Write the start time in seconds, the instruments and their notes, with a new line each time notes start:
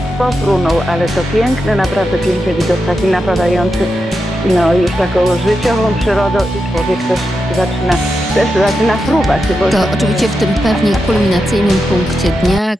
Already playing: fingered electric bass F#1, overdriven electric guitar F#2 C#3 F#3 A3 C#4 F#4, distorted electric guitar F#2 C#3 F#3 A3, soft synth lead F#5
0.32 fingered electric bass F#1, kick, closed hi-hat
0.68 fingered electric bass F#2, overdriven electric guitar F#2 C#3 F#3 A3 C#4 F#4, kick, closed hi-hat
1.06 fingered electric bass F#1, overdriven electric guitar F#2 C#3 F#3 A3 C#4 F#4, snare, closed hi-hat
1.47 closed hi-hat
1.82 fingered electric bass A1, overdriven electric guitar A2 E3 G3 C#4 G4, distorted electric guitar A3, soft synth lead B4, kick, closed hi-hat
2.21 fingered electric bass A1, closed hi-hat
2.60 fingered electric bass A1, soft synth lead A4, snare, closed hi-hat
2.97 fingered electric bass A1, distorted electric guitar A2 E3 A3, kick, closed hi-hat
3.36 fingered electric bass A1, kick, closed hi-hat
3.41 soft synth lead C#5
3.72 fingered electric bass A2, overdriven electric guitar A2 E3 G3 C#4 G4, kick, closed hi-hat
4.10 fingered electric bass A1, overdriven electric guitar A2 E3 G3 C#4, snare, closed hi-hat
4.14 overdriven electric guitar G4, soft synth lead E5
4.50 closed hi-hat
4.85 fingered electric bass B1, overdriven electric guitar B2 F#3 B3 D4 F#4, kick, closed hi-hat
4.92 soft synth lead A5
5.26 fingered electric bass B1, closed hi-hat
5.46 snare
5.63 fingered electric bass B1, snare, closed hi-hat
6.01 fingered electric bass B1, distorted electric guitar B2 F#3 B3, kick, closed hi-hat
6.39 fingered electric bass B1, kick, closed hi-hat
6.75 fingered electric bass B2, overdriven electric guitar F#3 B3 D4 F#4, kick, closed hi-hat
6.79 overdriven electric guitar B2
6.99 snare
7.13 fingered electric bass B1, overdriven electric guitar B2 F#3 B3 D4, closed hi-hat
7.17 overdriven electric guitar F#4, soft synth lead E5, snare
7.54 soft synth lead F#5, closed hi-hat
7.89 fingered electric bass D2, overdriven electric guitar D3 F#3 A3 D4 F#4, kick, crash
8.08 overdriven electric guitar A3 D4 F#4
8.29 fingered electric bass D2, soft synth lead A5, tambourine
8.48 distorted electric guitar A3 D4
8.66 fingered electric bass D2, overdriven electric guitar D3 A3 D4 F#4, snare, tambourine, crash
8.84 overdriven electric guitar D4 F#4
8.88 overdriven electric guitar A3
9.04 fingered electric bass D2, soft synth lead G5, muted overdriven electric guitar stroke, tambourine
9.21 overdriven electric guitar A3 D4 F#4, kick
9.26 muted distorted electric guitar stroke
9.43 fingered electric bass D2, soft synth lead F#5, kick, tambourine, crash
9.59 overdriven electric guitar A3 D4 F#4
9.78 fingered electric bass D2, overdriven electric guitar D3 A3 D4, tambourine
9.82 overdriven electric guitar F#4
10.00 muted distorted electric guitar stroke
10.15 fingered electric bass D2, overdriven electric guitar D3 A3 D4 F#4, snare, tambourine, crash
10.21 soft synth lead E5
10.35 overdriven electric guitar D4 F#4
10.39 overdriven electric guitar A3
10.53 fingered electric bass D2, overdriven electric guitar D3 A3 D4 F#4, kick
10.57 overdriven electric guitar D3 F#3, soft synth lead D5
10.71 overdriven electric guitar A3 D4 F#4
10.91 fingered electric bass E1, overdriven electric guitar E2 B2 E3 G3 B3 G4, soft synth lead C#5, kick, crash
10.97 overdriven electric guitar E4
11.10 overdriven electric guitar E3 G3 B3 G4
11.31 fingered electric bass E1, soft synth lead B4, tambourine
11.50 distorted electric guitar B2 E3
11.66 fingered electric bass E1, overdriven electric guitar E2 B2 E3 G3 B3 G4, soft synth lead B4, tambourine, crash
11.70 snare
11.87 overdriven electric guitar E3 G3 B3 G4
12.06 fingered electric bass E1, soft synth lead E5, muted overdriven electric guitar stroke, snare, tambourine
12.24 overdriven electric guitar E3 G3 B3 G4, muted distorted electric guitar stroke, kick
12.44 fingered electric bass E1, soft synth lead G5, kick, tambourine, crash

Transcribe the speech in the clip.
pofrunął, ale to piękne, naprawdę piękny widok, taki napawający no już taką życiową przyrodą i człowiek też zaczyna też zaczyna fruwać. Bo to oczywiście w tym pewnie kulminacyjnym punkcie dnia, tak.